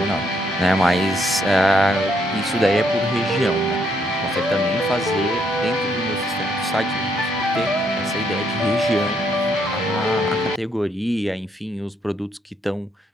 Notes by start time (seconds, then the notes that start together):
0.01 G3 B3 E4 G4
0.26 B3 E4 G4
0.49 G3 B3 E4 G4
0.73 B3 E4 G4
1.21 B3 E4 G4
1.44 G3 B3 E4 G4
1.92 F#3 C4 D4 A4 D5
2.08 F5
2.17 C4 D4 A4
2.41 F#3 C4 D4 A4
2.65 C4 D4 A4
2.77 D5
2.88 G3 B3 D4 G4 D5
3.12 B3 D4 G4 D5
3.30 A#4
3.34 G3 B3 D4 G4
3.38 G4
3.82 E3 C4 E4 G4
4.07 C4 E4 G4
4.30 E3 C4 E4 G4
4.36 D5
4.55 C4 E4 G4
4.78 E3 B3 E4 G4 B4
4.93 B4
5.03 B3 E4 G4 A4
5.17 G4
5.26 E3 B3 E4 G4
5.30 B4
5.72 B3 D4 G4
5.97 D4 G4
6.21 B3 D4 G4
6.44 D4 G4
6.92 D4 G4
7.16 B3 D4 G4 A5
7.31 B5
7.40 G3 B3 E4 G4 G5
7.55 E5
7.63 G3 B3 E4 G4 E5
7.87 B3 E4 G4
8.10 G3 B3 E4 G4
8.33 B3 E4 G4
8.60 D5
8.81 B3 E4 G4
9.05 G3 B3 E4 G4
9.33 D5
9.53 F#3 C4 D4 A4 D5
9.67 C5
9.77 C4 D4 A4 A#4
10.02 F#3 C4 D4 A4
10.26 C4 D4 A4
10.49 B3 D4 G4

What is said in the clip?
menor. Né? Mas ah, isso daí é por região, né? A gente consegue também fazer, dentro do meu sistema do site, também consigo ter essa ideia de região, a, a categoria, enfim, os produtos que estão